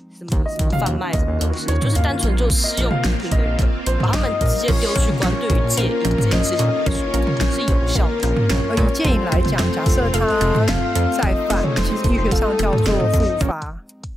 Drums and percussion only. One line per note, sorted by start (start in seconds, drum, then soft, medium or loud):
0.32 kick loud
0.32 closed hi-hat medium
0.59 kick medium
0.59 closed hi-hat medium
0.73 mid tom medium
0.86 closed hi-hat medium
1.13 kick medium
1.13 closed hi-hat medium
1.41 closed hi-hat medium
1.68 closed hi-hat medium
1.82 mid tom medium
1.95 closed hi-hat medium
2.23 closed hi-hat medium
2.50 kick loud
2.50 closed hi-hat medium
2.77 closed hi-hat medium
2.91 mid tom medium
3.04 snare loud
3.04 closed hi-hat medium
3.31 kick medium
3.31 closed hi-hat medium
3.59 kick medium
3.59 closed hi-hat medium
3.86 closed hi-hat medium
4.00 mid tom medium
4.13 snare loud
4.13 closed hi-hat medium
4.41 kick medium
4.41 closed hi-hat medium
4.68 kick loud
4.68 closed hi-hat medium
4.68 crash medium
4.96 kick medium
4.96 closed hi-hat medium
5.09 mid tom medium
5.23 snare loud
5.23 closed hi-hat medium
5.50 kick loud
5.50 closed hi-hat medium
5.78 closed hi-hat medium
6.05 closed hi-hat medium
6.18 mid tom loud
6.32 snare loud
6.32 closed hi-hat medium
6.59 closed hi-hat medium
6.86 kick loud
6.86 closed hi-hat medium
7.14 closed hi-hat medium
7.27 mid tom medium
7.41 snare loud
7.41 closed hi-hat medium
7.68 kick loud
7.68 closed hi-hat medium
7.95 kick medium
7.95 closed hi-hat medium
8.23 closed hi-hat medium
8.37 mid tom loud
8.50 snare loud
8.50 closed hi-hat medium
8.77 kick medium
8.77 closed hi-hat medium
9.05 kick loud
9.05 closed hi-hat medium
9.32 kick medium
9.32 closed hi-hat medium
9.45 mid tom medium
9.59 snare loud
9.59 closed hi-hat medium
9.86 kick loud
9.86 closed hi-hat medium
10.14 closed hi-hat medium
10.41 closed hi-hat medium
10.55 mid tom loud
10.68 snare loud
10.68 closed hi-hat medium
10.95 closed hi-hat medium
11.23 kick loud
11.23 closed hi-hat medium
11.50 closed hi-hat medium
11.63 mid tom medium
11.77 snare loud
11.77 closed hi-hat medium
12.04 kick loud
12.04 closed hi-hat medium
12.31 kick medium
12.31 closed hi-hat medium
12.59 closed hi-hat medium
12.73 mid tom loud
12.86 snare loud
12.86 closed hi-hat medium
13.00 mid tom medium
13.14 kick medium
13.14 closed hi-hat medium
13.41 kick loud
13.41 closed hi-hat medium